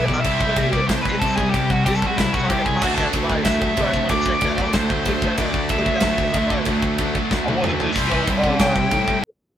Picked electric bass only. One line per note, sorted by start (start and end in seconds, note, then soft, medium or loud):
0.25 0.73 C2 loud
0.90 1.14 C2 loud
1.22 1.46 C2 loud
1.54 2.02 C2 loud
2.18 2.43 C2 loud
2.50 2.74 C2 medium
2.82 3.06 D2 loud
3.13 3.38 D2 medium
3.45 3.70 D2 loud
3.78 4.02 C3 loud
4.10 4.34 D2 loud
4.42 4.67 D2 loud
4.74 5.23 D2 loud
5.38 5.87 D2 medium
6.02 6.27 D2 medium
6.34 6.59 D2 loud
6.67 7.16 D2 medium
7.31 7.56 D2 loud
7.63 7.88 D2 medium
7.96 8.21 C2 loud
8.27 8.52 C2 medium
8.60 8.85 C2 medium
8.92 9.17 A2 medium